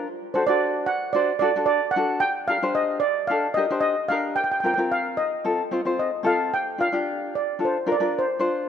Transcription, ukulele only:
0.34 D4 F#4 A4
0.48 D4 F#4 A4
1.14 D4 F#4 C5
1.40 D4 F#4 A4
1.56 D4 F#4 A4
1.96 D4 F#4 A4
2.49 D4 G4 A#4
2.62 D4 G4 C5
3.30 D4 G4 A4
3.57 D4 G4 A#4
3.70 D4 G4 C5
4.10 D4 G4 A#4
4.63 C4 F4 A#4
4.77 C4 F4 A#4
5.44 C4 F4 A4
5.71 C4 F4 C5
5.85 C4 F4 C5
6.23 C4 F4 A4
6.78 D4 F4 A#4
6.92 D4 F4 G4
7.59 D4 F4 A4
7.86 D4 F4 A#4
8.00 D4 F4 A#4
8.39 D4 F4 C5

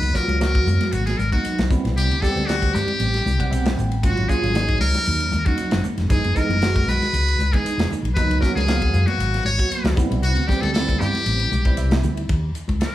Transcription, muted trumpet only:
Already playing: B4
0.16 A#4
0.41 A#4
0.93 F#4
1.06 G#4
1.18 A#4
1.32 F#4
1.97 G4
2.22 A4
2.47 F#4
2.74 G4
4.04 F#4
4.29 G#4
4.81 A#4
5.46 F#4
6.09 G#4
6.36 A#4
6.89 B4
7.53 G#4
8.15 B4
8.41 A#4
8.55 G#4
9.06 F#4
9.46 C#5
10.23 F#4
10.48 G4
10.61 A4
10.73 A4
10.99 G4
12.81 A#4

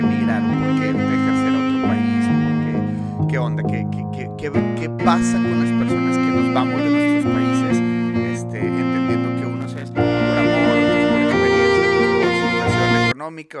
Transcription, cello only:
Already playing: A#3
0.53 C4
0.98 C4
1.89 A#3
4.55 G#3
4.99 A#3
5.89 C4
6.79 D4
7.23 C4
7.69 A#3
8.14 A#3
8.60 C4
9.97 D4
11.32 G4
12.23 F4
12.68 F4

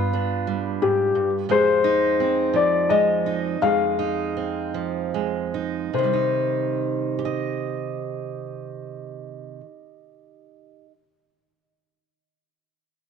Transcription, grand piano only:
Already playing: F4 B4
0.82 G4
1.51 G#4 C5
2.56 D5
2.89 D#5
3.62 G#4 F5
5.94 C5

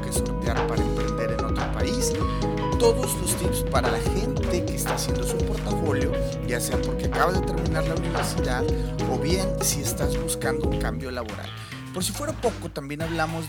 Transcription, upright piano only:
Already playing: C#5
0.16 B4
0.57 A#4
0.77 G#4
0.98 B4
1.18 C#5
1.80 B4
2.01 A#4
2.42 G#4
2.62 B4
2.83 C#5
3.44 B4
3.86 A#4
4.06 G#4
4.27 B4
4.47 C#5
5.09 B4
5.29 A#4
5.70 G#4
5.91 B4
6.12 C#5
6.73 B4
7.14 A#4
7.35 G#4
7.55 B4
7.76 C#5
8.38 B4
8.58 A#4
8.99 G#4
9.20 B4
9.40 C#5
10.02 B4
10.43 A#4
10.64 G#4

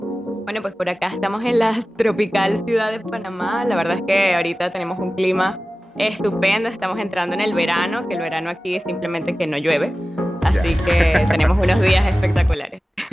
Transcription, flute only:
3.40 G#5
4.26 F#5
4.74 F#5
5.35 F5
5.47 F5
7.28 G#5
8.13 F#5
8.73 D#5
8.85 D#5
11.15 G#5
12.00 F#5
12.49 F#5

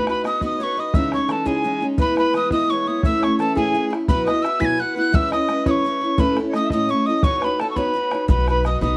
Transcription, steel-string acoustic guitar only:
0.07 D#4 F#4 B4
0.24 B3 D#4 F#4 B4
0.42 B3 D#4 F#4 B4
0.60 B3 D#4 F#4 B4
0.77 D#4 F#4 B4
0.94 C#3 E3 G#3 C#4 D#4
1.13 G#3 C#4 D#4
1.28 E3 G#3 C#4 D#4
1.45 C#3 E3 G#3 C#4 D#4
1.63 E3 G#3 C#4 D#4
1.80 G#3 C#4 D#4
1.98 E3 G#3 B3 E4
2.16 G#3 B3 E4
2.34 E3 G#3 B3 E4
2.52 E3 G#3 B3 E4
2.70 E3 G#3 B3 E4
2.87 G#3 B3 E4
3.05 A2 E3 A3 C#4 E4
3.23 A3 C#4 E4
3.39 E3 A3 C#4 E4
3.55 A2 E3 A3 C#4 E4
3.73 E3 A3 C#4 E4
3.90 A3 C#4 E4
4.08 B2 F#3 B3 E4 F#4 B4
4.26 B3 E4 F#4 B4
4.42 B3 E4 F#4 B4
4.60 B2 F#3 B3 E4 F#4 B4
4.78 B3 E4 F#4 B4
4.95 B3 E4 F#4 B4
5.12 E3 G#3 C#4 E4 B4
5.31 C#4 E4 B4
5.48 G#3 C#4 E4 B4
5.66 E3 G#3 C#4 E4 B4
5.85 G#3 C#4 E4 B4
6.01 C#4 E4 B4
6.18 A2 A3 C#4 E4 A4
6.37 C#4 E4 A4
6.54 A3 C#4 E4 A4
6.72 A2 A3 C#4 E4 A4
6.89 A3 C#4 E4 A4
7.07 C#4 E4 A4
7.24 B3 D#4 F#4 C#5
7.42 D#4 F#4 C#5
7.59 B3 D#4 F#4 C#5
7.76 B3 D#4 F#4 C#5
7.94 B3 D#4 F#4 C#5
8.11 D#4 F#4 C#5
8.28 B3 D#4 F#4 B4
8.47 D#4 F#4 B4
8.64 B3 D#4 F#4 B4
8.81 B3 D#4 F#4 B4

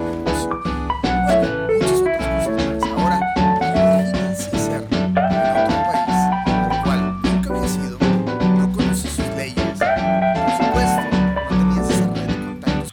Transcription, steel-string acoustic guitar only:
0.26 E3 B3 D4 G#4
0.65 E3 B3 D4 G#4
1.03 E3 B3 D4 G#4
1.41 C#3 E3 A3 C#4 A4
1.81 C#3 E3 A3 C#4 A4
2.19 C#3 E3 A3 C#4 A4
2.57 C#3 E3 A3 C#4 A4
2.96 D3 F#3 A3 C#4 F#4
3.36 D3 F#3 A3 C#4 F#4
3.74 D3 F#3 A3 C#4 F#4
4.14 D3 F#3 A3 C#4 F#4
4.53 D3 G3 D4 E4 A4
4.92 D3 G3 D4 E4 A4
5.30 D3 G3 D4 E4 A4
5.69 D3 G3 D4 E4 A4
6.07 B2 F#3 A3 D4 F#4
6.46 B2 F#3 A3 D4 F#4
6.84 B2 F#3 A3 D4 F#4
7.24 B2 F#3 A3 D4 F#4
7.63 D3 F#3 B3 D4 G4
8.00 D3 F#3 B3 D4 G4
8.40 D3 F#3 B3 D4 G4
8.78 D3 F#3 B3 D4 G4
9.18 E3 G3 C#4 E4 A4
9.57 E3 G3 C#4 E4 A4
9.95 E3 G3 C#4 E4 A4
10.34 E3 G3 C#4 E4 A4
10.73 D3 F#3 B3 F#4 A4
11.11 D3 F#3 B3 F#4 A4
11.50 D3 F#3 B3 F#4 A4
11.89 D3 F#3 B3 F#4 A4
12.27 D3 G3 B3 D4 G4
12.66 D3 G3 B3 D4 G4

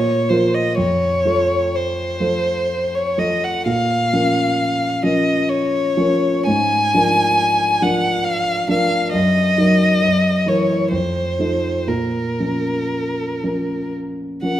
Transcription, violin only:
Already playing: C#5
0.29 C5
0.54 D#5
0.77 C#5
1.75 C5
2.95 C#5
3.19 D#5
3.44 F#5
3.68 F5
5.05 D#5
5.50 C#5
6.47 G#5
7.82 F#5
8.24 F5
8.70 F5
9.12 D#5
10.48 C#5
10.93 C5
11.88 A#4
14.43 F#5

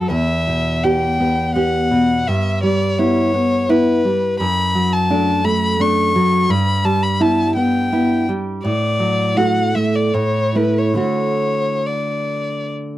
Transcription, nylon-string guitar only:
Already playing: F#3
0.10 E2
0.48 B2
0.84 B3 G4
1.20 B3
1.55 B3 G4
1.91 B2
2.28 G2
2.63 G3
2.99 B3 E4
3.34 B3
3.69 B3 E4
4.04 G3
4.40 F#2
4.75 F#3
5.10 A3 D4
5.44 A3
5.79 A3 D4
6.16 F#3
6.49 G2
6.85 G3
7.20 B3 E4
7.56 B3
7.92 B3 E4
8.29 G3
8.65 A2
8.99 F#3
9.37 A3 F#4
9.75 A3
10.14 A2
10.55 A3 E4
10.94 D3 A3 F#4

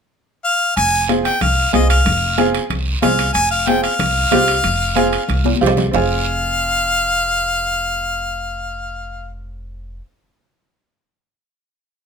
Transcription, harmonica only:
0.44 F5
0.77 G#5
1.24 G5
1.42 F5
1.74 D#5
1.90 F5
3.03 F5
3.33 G#5
3.51 F5
3.67 G5
3.83 F5
5.94 F5

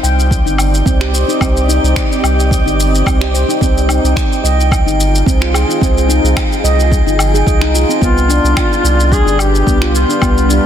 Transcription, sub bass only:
0.03 C2
0.46 G1
0.86 C2
1.41 C2
1.84 C2
2.24 C2
2.66 G1
3.06 C2
3.61 C2
4.04 C2
4.44 C2
4.86 G1
5.26 C2
5.82 C2
6.24 C2
6.64 C2
7.06 G1
7.47 C2
8.02 C2
8.44 C2
8.84 C2
9.26 G1
9.67 C2
10.22 C2

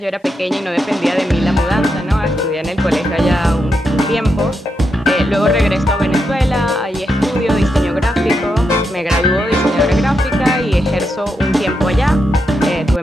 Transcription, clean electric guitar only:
1.57 D#4 A#4 D5
1.83 D#4 A#4 C5
2.11 muted clean electric guitar stroke
2.24 D#4 A#4 C5
2.37 D#4 A#4 C5
2.65 muted clean electric guitar stroke
2.78 D#4 A#4 C5
2.92 muted clean electric guitar stroke
3.04 D#4 A#4 C5
3.18 muted clean electric guitar stroke
3.31 muted clean electric guitar stroke
3.72 D#4 A#4 C5
3.99 D#4 A#4 C5
4.26 muted clean electric guitar stroke
4.39 D#4 A#4 C5
4.52 muted clean electric guitar stroke
4.66 D#4 A#4 C5
4.79 muted clean electric guitar stroke
4.93 muted clean electric guitar stroke
5.06 D#4 A#4 D5
5.33 muted clean electric guitar stroke
5.46 D#4 A#4 D5
5.87 D#4 A#4 D5
6.14 D#4 A#4 C5
6.42 muted clean electric guitar stroke
6.54 D#4 A#4 C5
6.68 D#4 A#4 C5
6.95 muted clean electric guitar stroke
7.08 D#4 A#4 C5
7.36 D#4 A#4 C5
7.49 muted clean electric guitar stroke
7.63 muted clean electric guitar stroke
8.02 F4 A4 C5
8.29 F4 A4 C5
8.57 muted clean electric guitar stroke
8.70 F4 A4 C5
8.84 muted clean electric guitar stroke
8.97 muted clean electric guitar stroke
9.24 F4 A4 C5
9.38 F4 A4 D5
9.65 muted clean electric guitar stroke
9.78 F4 A4 D5
10.18 D#4 A#4 D5
10.46 D#4 A#4 C5
10.73 muted clean electric guitar stroke
10.86 D#4 A#4 C5
11.00 D#4 A#4 C5
11.27 muted clean electric guitar stroke
11.40 D#4 A#4 C5
11.54 muted clean electric guitar stroke
11.67 D#4 A#4 C5
11.80 muted clean electric guitar stroke
11.94 muted clean electric guitar stroke
12.34 D#4 A#4 C5
12.61 D#4 A#4 C5
12.88 muted clean electric guitar stroke

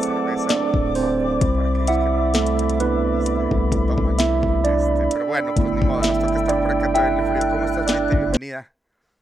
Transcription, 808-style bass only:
0.74 D1
1.42 C2
3.51 C2
3.72 C2
3.98 C2
4.43 C2
5.57 G1
5.82 G1
8.13 G1

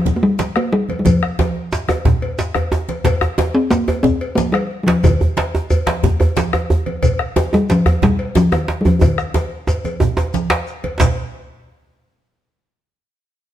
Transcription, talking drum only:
Already playing: F3
0.16 A#3
0.23 G3
0.56 A#3
0.73 G3
0.99 G3
1.05 F3
3.55 C4
3.70 A#3
4.03 C4
4.35 A#3
4.52 G3
4.83 F3 G3
5.04 D#3
7.54 G3
7.71 F3
8.03 G3
8.36 F3
8.53 D#3
8.81 G3
8.86 F3
9.02 D#3

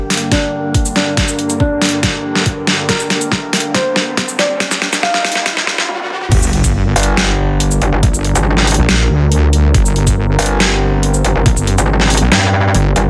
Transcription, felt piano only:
Already playing: G4
0.32 D4
0.96 D4
1.60 D4
2.89 A#4
3.75 C5
4.39 D5
5.03 F5

